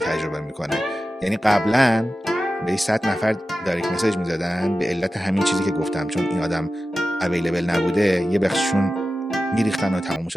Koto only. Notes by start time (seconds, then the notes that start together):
Already playing: G4 A4 C5
0.72 D5
1.51 E4
2.27 G4
3.03 F4
3.49 E4
3.83 F4
5.41 F4
6.18 A4
6.96 A#4
7.74 A4
8.55 G4
9.33 G4
9.78 A4
10.11 A4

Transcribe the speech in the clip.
تجربه می‌کنه. یعنی قبلا به 100 نفر direct message می‌زدن به علت همین چیزی که گفتم چون این آدم available نبوده یه بخششون میریختن و تمومش